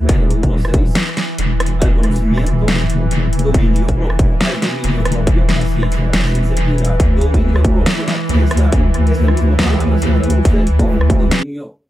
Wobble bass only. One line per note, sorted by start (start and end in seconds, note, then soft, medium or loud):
0.09 0.94 E1 loud
1.39 2.67 E1 loud
2.68 3.53 E1 loud
3.54 4.39 E1 medium
4.84 6.12 E1 loud
6.13 6.98 E1 loud
7.00 7.85 D2 medium
8.29 9.57 D2 loud
9.59 10.44 D2 loud
10.45 11.30 D2 loud